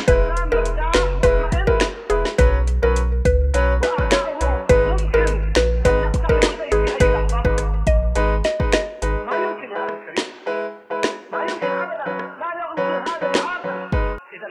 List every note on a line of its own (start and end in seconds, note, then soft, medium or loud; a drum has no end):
0.08 0.48 E1 loud
0.08 0.25 G#3 loud
0.08 0.25 E4 medium
0.08 0.19 B4 medium
0.08 0.25 B4 loud
0.08 kick loud
0.08 closed hi-hat medium
0.37 closed hi-hat medium
0.52 0.90 E1 loud
0.52 0.68 G#3 medium
0.52 0.68 E4 medium
0.52 0.62 A#4 medium
0.52 0.68 B4 medium
0.65 closed hi-hat medium
0.94 1.21 F#1 medium
0.94 1.06 B4 medium
0.94 finger snap medium
0.94 snare loud
0.94 closed hi-hat medium
1.23 1.49 E1 loud
1.23 1.41 G#3 medium
1.23 1.41 E4 medium
1.23 1.35 B4 medium
1.23 1.41 B4 loud
1.23 kick medium
1.23 closed hi-hat medium
1.52 kick loud
1.52 closed hi-hat medium
1.67 1.83 G#3 medium
1.67 1.83 E4 medium
1.67 1.78 A#4 medium
1.67 1.84 B4 medium
1.67 kick medium
1.80 finger snap loud
1.80 cross-stick loud
1.80 snare loud
1.80 closed hi-hat medium
2.10 2.24 E1 medium
2.10 2.27 G#3 medium
2.10 2.27 E4 medium
2.10 2.21 G#4 medium
2.10 2.27 B4 medium
2.10 closed hi-hat medium
2.25 snare medium
2.38 2.79 B1 loud
2.38 2.56 F#3 loud
2.38 2.56 C#4 medium
2.38 2.50 B4 loud
2.38 2.56 B4 loud
2.38 kick loud
2.38 closed hi-hat medium
2.67 closed hi-hat soft
2.82 3.21 B1 medium
2.82 2.98 F#3 medium
2.82 2.99 C#4 medium
2.82 2.93 A#4 medium
2.82 2.99 B4 medium
2.96 closed hi-hat medium
3.25 3.51 C#2 loud
3.25 3.37 B4 medium
3.25 kick loud
3.25 closed hi-hat medium
3.54 3.80 B1 loud
3.54 3.71 F#3 loud
3.54 3.71 C#4 medium
3.54 3.72 B4 loud
3.54 closed hi-hat medium
3.83 3.95 B4 medium
3.83 snare medium
3.83 closed hi-hat medium
3.98 4.14 F#3 medium
3.98 4.14 C#4 medium
3.98 4.14 B4 medium
3.98 kick medium
4.11 4.53 C#5 medium
4.11 finger snap medium
4.11 cross-stick medium
4.11 snare loud
4.11 closed hi-hat medium
4.40 4.54 B1 medium
4.40 4.58 F#3 medium
4.40 4.58 C#4 medium
4.40 4.58 B4 medium
4.40 closed hi-hat medium
4.69 5.10 G#1 loud
4.69 4.87 G#3 loud
4.69 4.87 D#4 medium
4.69 4.81 B4 loud
4.69 4.87 B4 loud
4.69 kick loud
4.69 closed hi-hat medium
4.98 closed hi-hat medium
5.13 5.52 G#1 medium
5.13 5.29 G#3 medium
5.13 5.29 D#4 medium
5.13 5.24 A#4 medium
5.13 5.30 B4 medium
5.27 closed hi-hat medium
5.55 5.82 A#1 loud
5.55 5.68 B4 medium
5.55 finger snap medium
5.55 snare loud
5.55 closed hi-hat medium
5.85 6.11 G#1 loud
5.85 6.02 G#3 loud
5.85 6.02 D#4 medium
5.85 5.97 B4 medium
5.85 6.02 B4 loud
5.85 kick medium
5.85 closed hi-hat medium
6.14 kick loud
6.14 closed hi-hat medium
6.29 6.45 G#3 medium
6.29 6.45 D#4 medium
6.29 6.40 A#4 medium
6.29 6.45 B4 medium
6.29 kick medium
6.42 finger snap medium
6.42 cross-stick loud
6.42 snare loud
6.42 closed hi-hat medium
6.71 6.85 G#1 loud
6.71 6.89 G#3 medium
6.71 6.89 D#4 medium
6.71 6.83 G#4 medium
6.71 6.89 B4 medium
6.71 closed hi-hat medium
6.87 snare medium
7.00 7.40 G#1 loud
7.00 7.17 G#3 loud
7.00 7.18 D#4 medium
7.00 7.12 B4 loud
7.00 7.18 B4 loud
7.00 kick loud
7.00 closed hi-hat medium
7.29 closed hi-hat medium
7.44 7.83 G#1 loud
7.44 7.60 G#3 medium
7.44 7.60 D#4 medium
7.44 7.55 B4 medium
7.44 7.60 B4 medium
7.44 kick medium
7.58 cross-stick medium
7.58 closed hi-hat medium
7.87 8.13 A#1 medium
7.87 7.99 D#5 medium
7.87 kick medium
7.87 closed hi-hat medium
8.15 8.42 G#1 loud
8.15 8.33 G#3 loud
8.15 8.33 D#4 medium
8.15 8.33 B4 loud
8.15 closed hi-hat medium
8.44 8.56 D#5 medium
8.44 snare medium
8.44 closed hi-hat medium
8.59 8.75 G#3 medium
8.59 8.76 D#4 medium
8.59 8.76 B4 medium
8.59 kick medium
8.72 9.15 D#5 medium
8.72 finger snap medium
8.72 cross-stick medium
8.72 snare loud
8.72 closed hi-hat medium
9.02 9.16 G#1 medium
9.02 9.19 G#3 medium
9.02 9.19 D#4 medium
9.02 9.20 B4 medium
9.02 closed hi-hat medium
9.31 9.48 G#3 medium
9.31 9.48 E4 medium
9.31 9.48 B4 loud
9.75 9.91 G#3 medium
9.75 9.91 E4 medium
9.75 9.91 B4 medium
9.89 cross-stick medium
10.17 finger snap medium
10.17 snare loud
10.46 10.64 G#3 medium
10.46 10.64 E4 medium
10.46 10.64 B4 loud
10.90 11.06 G#3 medium
10.90 11.06 E4 medium
10.90 11.06 B4 medium
11.03 finger snap medium
11.03 cross-stick medium
11.03 snare loud
11.32 11.50 G#3 medium
11.32 11.50 E4 medium
11.32 11.50 B4 medium
11.48 snare medium
11.62 11.79 F#3 medium
11.62 11.79 C#4 medium
11.62 11.79 B4 loud
12.06 12.22 F#3 medium
12.06 12.22 C#4 medium
12.06 12.22 B4 medium
12.19 cross-stick medium
12.77 12.94 F#3 medium
12.77 12.94 C#4 medium
12.77 12.95 B4 loud
13.06 snare medium
13.21 13.37 F#3 medium
13.21 13.37 C#4 medium
13.21 13.37 B4 medium
13.34 finger snap medium
13.34 cross-stick medium
13.34 snare loud
13.64 13.81 F#3 medium
13.64 13.81 C#4 medium
13.64 13.81 B4 medium
13.92 14.10 G#3 medium
13.92 14.10 D#4 medium
13.92 14.10 B4 loud
13.92 kick loud